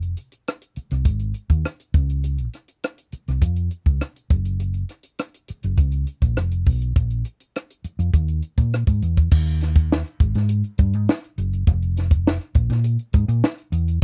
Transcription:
0.00 0.14 F1 medium
0.00 closed hi-hat soft
0.17 closed hi-hat medium
0.32 closed hi-hat soft
0.48 cross-stick medium
0.48 closed hi-hat medium
0.62 closed hi-hat medium
0.76 muted fingered electric bass stroke soft
0.76 closed hi-hat medium
0.91 1.04 C2 medium
0.91 cross-stick soft
0.91 closed hi-hat soft
1.05 1.32 G#1 medium
1.05 kick medium
1.05 closed hi-hat medium
1.19 closed hi-hat soft
1.34 closed hi-hat medium
1.50 1.63 D#2 medium
1.50 kick medium
1.50 closed hi-hat soft
1.65 cross-stick loud
1.65 closed hi-hat medium
1.80 closed hi-hat soft
1.94 2.47 C#2 medium
1.94 kick medium
1.94 closed hi-hat medium
2.10 closed hi-hat soft
2.24 closed hi-hat medium
2.38 closed hi-hat soft
2.53 cross-stick soft
2.53 closed hi-hat medium
2.68 closed hi-hat soft
2.84 cross-stick loud
2.84 closed hi-hat medium
2.98 closed hi-hat medium
3.12 muted fingered electric bass stroke soft
3.12 closed hi-hat medium
3.28 3.41 C2 medium
3.28 cross-stick soft
3.28 closed hi-hat soft
3.42 3.68 F2 medium
3.42 kick medium
3.42 closed hi-hat medium
3.56 closed hi-hat soft
3.71 closed hi-hat medium
3.86 3.99 C#2 medium
3.86 kick medium
3.86 closed hi-hat soft
4.01 cross-stick medium
4.01 closed hi-hat medium
4.16 closed hi-hat soft
4.30 4.83 F#1 medium
4.30 kick loud
4.30 closed hi-hat medium
4.45 closed hi-hat soft
4.60 closed hi-hat medium
4.74 closed hi-hat soft
4.89 cross-stick soft
4.89 closed hi-hat medium
5.03 closed hi-hat soft
5.19 cross-stick loud
5.19 closed hi-hat medium
5.34 closed hi-hat medium
5.48 muted fingered electric bass stroke soft
5.48 closed hi-hat medium
5.63 5.77 F#1 medium
5.63 closed hi-hat soft
5.77 6.04 C#2 medium
5.77 kick medium
5.77 closed hi-hat medium
5.92 closed hi-hat soft
6.07 closed hi-hat medium
6.22 6.35 A#1 medium
6.22 kick medium
6.22 closed hi-hat soft
6.37 6.63 F1 medium
6.37 cross-stick loud
6.37 closed hi-hat medium
6.52 closed hi-hat soft
6.66 6.93 B1 medium
6.66 kick medium
6.66 open hi-hat soft
6.82 closed hi-hat soft
6.96 7.22 A#1 medium
6.96 kick loud
6.96 closed hi-hat medium
7.10 closed hi-hat soft
7.25 closed hi-hat medium
7.40 closed hi-hat soft
7.56 cross-stick loud
7.56 closed hi-hat medium
7.70 closed hi-hat medium
7.84 muted fingered electric bass stroke soft
7.84 closed hi-hat medium
7.99 8.12 F2 medium
7.99 closed hi-hat soft
8.13 8.40 D#2 medium
8.13 kick medium
8.13 closed hi-hat medium
8.28 closed hi-hat soft
8.42 closed hi-hat soft
8.58 8.84 A#2 medium
8.58 kick medium
8.58 closed hi-hat soft
8.74 cross-stick medium
8.74 closed hi-hat medium
8.87 9.01 G#2 medium
8.87 kick medium
8.87 closed hi-hat soft
9.02 9.28 E2 medium
9.02 closed hi-hat medium
9.17 kick medium
9.17 closed hi-hat soft
9.31 10.02 D#2 loud
9.31 kick loud
9.31 crash medium
9.46 closed hi-hat soft
9.61 snare soft
9.61 closed hi-hat medium
9.75 kick medium
9.75 closed hi-hat medium
9.92 snare loud
10.06 closed hi-hat soft
10.20 10.33 G#1 medium
10.20 kick loud
10.20 closed hi-hat medium
10.35 10.61 G#2 medium
10.35 snare soft
10.35 closed hi-hat medium
10.49 closed hi-hat medium
10.64 closed hi-hat soft
10.78 10.94 G2 medium
10.78 kick medium
10.78 closed hi-hat medium
10.93 11.07 G#2 medium
10.93 closed hi-hat soft
11.09 snare loud
11.24 closed hi-hat soft
11.38 11.64 F#1 medium
11.38 closed hi-hat medium
11.53 closed hi-hat medium
11.67 12.37 F1 loud
11.67 kick loud
11.67 closed hi-hat medium
11.82 closed hi-hat soft
11.97 snare soft
11.97 closed hi-hat medium
12.11 kick medium
12.11 closed hi-hat medium
12.27 snare loud
12.41 closed hi-hat soft
12.55 12.68 A#1 medium
12.55 kick loud
12.55 closed hi-hat medium
12.70 12.96 A#2 medium
12.70 snare soft
12.70 closed hi-hat medium
12.84 closed hi-hat medium
12.99 closed hi-hat soft
13.13 13.27 G#2 loud
13.13 kick medium
13.13 closed hi-hat medium
13.28 13.42 A#2 loud
13.28 closed hi-hat soft
13.44 snare loud
13.58 closed hi-hat soft
13.72 13.99 E2 medium
13.72 closed hi-hat medium
13.88 closed hi-hat medium

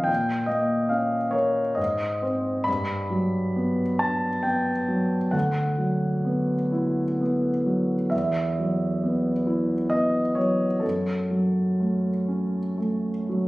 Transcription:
0.00 0.11 F3 soft
0.00 0.12 C4 soft
0.00 0.11 D#4 soft
0.00 0.11 D#5 medium
0.00 0.11 F5 medium
0.00 0.04 G5 medium
0.00 0.48 G5 medium
0.06 1.73 A#2 soft
0.46 1.15 A#3 soft
0.46 0.89 D#5 medium
0.89 1.60 C#4 soft
0.89 1.33 F5 soft
1.31 1.78 A#4 soft
1.31 1.77 C#5 medium
1.75 2.64 G#2 soft
1.75 2.21 D#5 medium
2.22 2.63 C4 soft
2.22 2.63 C5 soft
2.64 5.29 G2 soft
2.64 3.99 B5 medium
3.10 3.82 F#3 soft
3.56 4.28 B3 soft
3.99 4.72 D4 soft
3.99 4.45 A5 medium
4.43 5.16 B3 soft
4.43 5.32 G5 medium
4.88 5.33 F#3 soft
5.31 8.08 D2 soft
5.31 7.20 F#5 medium
5.78 6.54 F#3 soft
6.25 7.02 B3 soft
6.72 7.48 E4 soft
7.21 7.94 B3 soft
7.66 8.12 F#3 soft
8.10 10.79 E2 soft
8.10 9.91 E5 medium
8.59 9.31 F#3 soft
9.04 9.75 B3 soft
9.47 10.19 E4 soft
9.90 10.64 B3 soft
9.90 10.36 D#5 medium
10.35 10.83 F#3 soft
10.35 10.82 C#5 medium
10.80 13.48 F#2 soft
10.80 12.78 A4 soft
11.31 12.10 F#3 soft
11.80 12.59 A3 soft
12.28 13.09 C#4 soft
12.78 13.48 A3 soft
13.29 13.48 F#3 soft

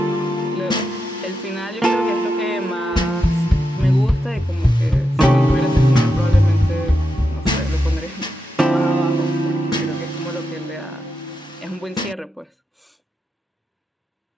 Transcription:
0.00 0.66 D3 medium
0.00 4.05 G3 soft
0.00 1.81 A#3 soft
0.00 1.83 F4 soft
0.00 1.84 A4 soft
0.70 brush sweep soft
0.70 snare soft
1.82 4.07 A#3 soft
1.82 4.08 F4 soft
1.82 4.08 A4 soft
1.82 brush sweep soft
1.82 snare soft
2.96 3.23 F3 medium
2.96 brush sweep soft
2.96 snare soft
3.23 3.51 E3 medium
3.51 3.78 D3 medium
3.80 4.02 C3 medium
4.08 4.36 C#3 medium
4.08 brush sweep soft
4.37 4.64 F2 soft
4.64 4.91 A#2 medium
4.92 5.14 C#3 medium
5.19 5.49 C3 medium
5.19 8.58 D#3 soft
5.19 8.58 A3 soft
5.19 8.59 C#4 soft
5.19 brush sweep soft
5.19 snare soft
5.24 8.60 G4 soft
5.49 5.75 C#3 medium
5.76 5.95 C3 medium
5.95 6.14 A#2 medium
5.95 snare soft
6.15 6.29 A2 medium
6.33 6.60 G2 medium
6.33 brush sweep soft
6.61 6.88 F2 medium
6.88 7.16 D#2 medium
7.18 7.40 D2 medium
7.45 7.91 C#2 medium
7.45 brush sweep soft
7.45 snare soft
8.21 snare soft
8.58 12.13 D3 soft
8.58 12.13 F3 soft
8.58 12.13 C4 soft
8.58 12.13 E4 soft
8.58 brush sweep soft
8.58 snare soft
9.72 brush sweep soft
9.72 snare soft
10.84 brush sweep soft
11.97 brush sweep soft
11.97 snare soft

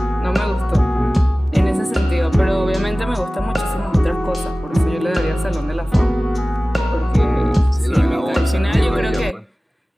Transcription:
0.00 0.19 G#1 loud
0.00 0.57 G#3 medium
0.00 0.58 A#3 medium
0.00 0.56 B3 medium
0.00 0.63 F#4 loud
0.00 0.32 G#4 medium
0.17 1.11 A#1 medium
0.35 0.56 A#4 medium
0.35 cross-stick loud
0.35 closed hi-hat medium
0.59 0.79 F#4 medium
0.72 0.92 B2 medium
0.72 0.93 G#3 medium
0.72 kick medium
0.72 shaker soft
0.77 0.94 A#3 medium
0.77 0.95 F#4 medium
0.77 1.35 G#4 medium
0.95 1.14 B2 medium
0.95 1.15 G#3 medium
0.99 1.16 A#3 medium
0.99 1.17 F#4 medium
1.15 1.49 C#2 loud
1.15 kick medium
1.15 closed hi-hat medium
1.52 2.33 D#3 medium
1.52 2.34 B3 medium
1.52 shaker soft
1.56 2.36 C#4 medium
1.56 2.37 F#4 loud
1.56 kick medium
1.94 2.28 C#2 loud
1.94 cross-stick loud
1.94 closed hi-hat medium
2.32 3.20 F#1 loud
2.32 3.69 E3 loud
2.32 3.70 G#3 medium
2.32 kick loud
2.32 shaker soft
2.37 3.72 B3 medium
2.37 3.73 F#4 loud
2.74 closed hi-hat medium
2.98 3.14 E4 medium
3.15 3.58 F#4 medium
3.15 shaker soft
3.38 3.86 F#1 loud
3.55 3.75 G#4 medium
3.55 cross-stick loud
3.55 closed hi-hat medium
3.79 3.94 E4 medium
3.92 4.62 E1 loud
3.92 4.62 E3 medium
3.92 4.63 G#3 medium
3.92 kick loud
3.92 shaker soft
3.96 4.64 D#4 medium
3.96 4.54 F#4 medium
3.96 4.65 F#4 medium
4.35 closed hi-hat medium
4.72 5.76 E3 medium
4.72 4.82 F#3 medium
4.72 shaker soft
4.76 5.78 D#4 medium
4.76 5.80 F#4 medium
4.76 kick medium
4.81 5.81 G#3 medium
5.15 5.58 G#1 loud
5.15 cross-stick loud
5.15 closed hi-hat medium
5.53 5.89 F#1 loud
5.53 shaker soft
5.92 6.60 G#1 loud
5.92 6.97 G#3 medium
5.92 6.96 B3 loud
5.92 kick loud
5.92 closed hi-hat medium
5.96 6.98 A#3 medium
5.96 6.99 F#4 loud
6.19 6.34 F#4 medium
6.36 6.72 G#4 medium
6.36 shaker soft
6.58 7.51 A#1 medium
6.75 6.96 A#4 medium
6.75 cross-stick loud
6.75 closed hi-hat medium
7.00 7.15 F#4 medium
7.13 7.33 B2 medium
7.13 7.34 G#3 medium
7.13 7.74 G#4 medium
7.13 kick medium
7.13 shaker soft
7.18 7.35 A#3 medium
7.18 7.36 F#4 medium
7.34 7.53 B2 medium
7.34 7.54 G#3 medium
7.39 7.56 A#3 medium
7.39 7.57 D#4 medium
7.54 7.90 C#2 medium
7.54 kick medium
7.54 closed hi-hat medium
7.92 8.73 D#3 medium
7.92 8.75 B3 medium
7.92 shaker soft
7.96 8.76 C#4 medium
7.96 8.04 E4 medium
7.96 kick medium
8.06 8.78 F#4 medium
8.34 8.69 C#2 loud
8.34 cross-stick loud
8.34 closed hi-hat medium
8.73 9.31 F#1 loud
8.73 9.31 E3 loud
8.73 9.31 G#3 medium
8.73 kick loud
8.73 shaker soft
8.77 9.31 B3 medium
8.77 9.31 F#4 loud
9.14 closed hi-hat medium

